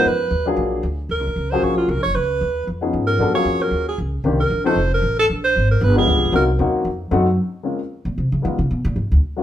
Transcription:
X:1
M:4/4
L:1/8
Q:"Swing" 1/4=229
K:Bbm
V:1 name="Alto saxophone"
_c3 z4 z | B3 c d F B d | _c4 z3 B- | B d2 B2 A z2 |
z B2 c2 B2 =A | z c2 B =B A3 | B z6 z | z8 |
z8 |]
V:2 name="Grand piano"
z3 [G,B,=DFA]3 z2 | z3 [G,B,DFA]3 z2 | z4 z [F,_CDEA]3 | [=G,_C=D_G=A] [_G,B,_DF_A]4 z3 |
[E,B,C=D=G] z2 [F,=A,CE=A] z4 | z4 z [F,=G,A,=B,=D]3 | [G,B,CEG] z [G,B,CEG]2 z2 [G,=A,CEG] z | z2 [A,B,CDF] z4 z |
[=G,A,_CEF] z6 [_G,A,B,DF] |]
V:3 name="Upright bass" clef=bass
F,,2 E,,2 B,,,2 =D,,2 | (3E,, D,, B,,, D,,2 B,,,2 (3C,, B,,, G,,, | D,,2 E,,2 F,,2 A,,2 | G,,2 F,,2 E,,2 D,,2 |
C,,2 B,,,2 F,,,2 =A,,,2 | B,,,2 A,,,2 =G,,,2 (3=D,, =B,,, G,,, | C,,2 E,,2 F,,2 G,,2 | z4 z B,, C, D, |
E, D, _C, B,, A,, =D,, z2 |]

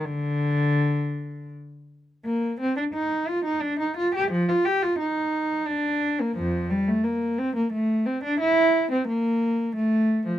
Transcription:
X:1
M:3/4
L:1/16
Q:1/4=88
K:Bb
V:1 name="Cello"
D,8 z4 | B,2 C D E2 F E D E F G | F, F G F E4 D3 B, | [F,,F,]2 G, A, B,2 C B, A,2 C D |
=E3 C B,4 A,3 F, |]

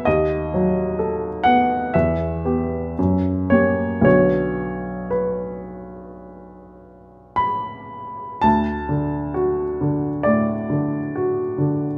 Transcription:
X:1
M:4/4
L:1/8
Q:1/4=62
K:Bm
V:1 name="Upright piano"
^d3 f e3 c | c2 B4 b2 | [K:D] a4 d4 |]
V:2 name="Upright piano" clef=bass
^D,, F, A B, E,, [B,G] F,, [^A,G] | [B,,,D,B,F]8 | [K:D] D,, D, F D, A,, D, F D, |]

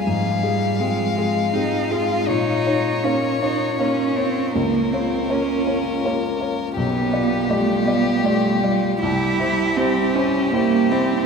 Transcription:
X:1
M:3/4
L:1/8
Q:1/4=80
K:Bbdor
V:1 name="Violin"
f6 | d6 | B6 | G6 |
G2 G4 |]
V:2 name="Grand piano"
A,, [FA] [CFA] [FA] [CFA] [FA] | B,, [Fd] [B,Fd] [Fd] [B,Fd] [Fd] | D,, [Fd] [B,Fd] [Fd] [B,Fd] [Fd] | =B,,, [F=d] [G,Fd] [Fd] [G,Fd] [Fd] |
C,, [=Ec] [G,Ec] [Ec] [G,Ec] [Ec] |]
V:3 name="Cello"
F, G, A,2 E F | E2 D E D C | B, C D2 z2 | =B,2 =A, B, A, G, |
=E2 C D B, C |]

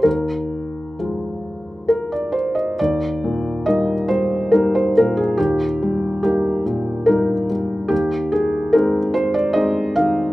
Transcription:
X:1
M:3/4
L:1/16
Q:1/4=70
K:Eb
V:1 name="Felt piano"
B8 B d c e | d4 e2 c2 B c B A | G4 G4 B2 z2 | G2 A2 B2 c d e2 f2 |]
V:2 name="Felt piano" clef=bass
E,,4 [F,A,F]8 | E,,2 B,,2 [G,B,E]2 G,2 [G,B,E]2 B,,2 | E,,2 G,2 [G,B,E]2 B,,2 [G,B,E]2 G,2 | E,,2 E,2 [A,CE]2 A,2 [A,CE]2 E,2 |]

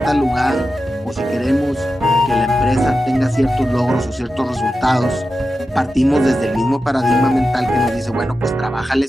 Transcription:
X:1
M:4/4
L:1/8
Q:"Swing" 1/4=212
K:C#dor
V:1 name="Flute"
g f2 d2 c2 c | d2 c2 c2 a2 | g g2 f3 d e | f d4 z d2 |
g f e d2 c2 c | d d c4 a z | z g2 f2 f g c- | c2 z6 |]
V:2 name="Upright piano"
z3 [F,B,EA] z4 | [E,A,DG] z4 z [E,A,DG] z | z3 [C,F,B,E] z4 | z3 [D,G,CF] z4 |
z3 [D,G,CF] z4 | z3 [D,G,CF]3 z2 | z2 [F,B,EA] z3 [E,A,DG] z | z [E,A,DG] z [D,G,CF]3 z2 |]
V:3 name="Bass clarinet" clef=bass
B,, B,,2 F,,2 F,,2 E,, | F,,2 F,,2 F,,2 C,2 | B,, B,,2 B,,3 F,, G,, | B,, F,,4 z F,,2 |
B,, A,, G,, F,,2 F,,2 E,, | F,, F,, F,,4 C, z | z B,,2 B,,2 A,, B,, F,,- | F,,2 z6 |]
V:4 name="Upright bass" clef=bass
C,,2 D,,2 C,,2 G,,2 | F,,2 E,,2 (3D,, C,, B,,, B,,,2 | C,,2 G,,,2 B,,, z A,,,2 | G,,,2 B,,,2 C,,2 D,,2 |
F,,2 B,,2 D, z C,2 | (3G,, F,, C,, E,,2 (3D,, C,, B,,, B,,,2 | G,,,2 A,,,2 B,,, z F,,,2 | G,,,2 A,,,2 B,,,2 D,,2 |]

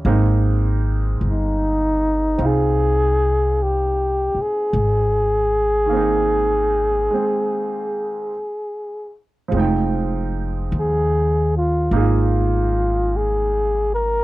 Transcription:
X:1
M:4/4
L:1/8
Q:"Swing" 1/4=50
K:Ab
V:1 name="Flugelhorn"
z2 E2 A2 G A- | A6- A z | [K:Fm] z2 A F F2 A B |]
V:2 name="Grand piano"
[A,B,CE]4 [CEF]4 | z2 [E,B,CE]2 [A,C]2 z2 | [K:Fm] [F,A,CEg]4 [B,EFA]4 |]
V:3 name="Upright bass" clef=bass
A,,,2 G,,,2 C,,3 z | A,,,4 z4 | [K:Fm] F,,,2 E,,2 A,,,4 |]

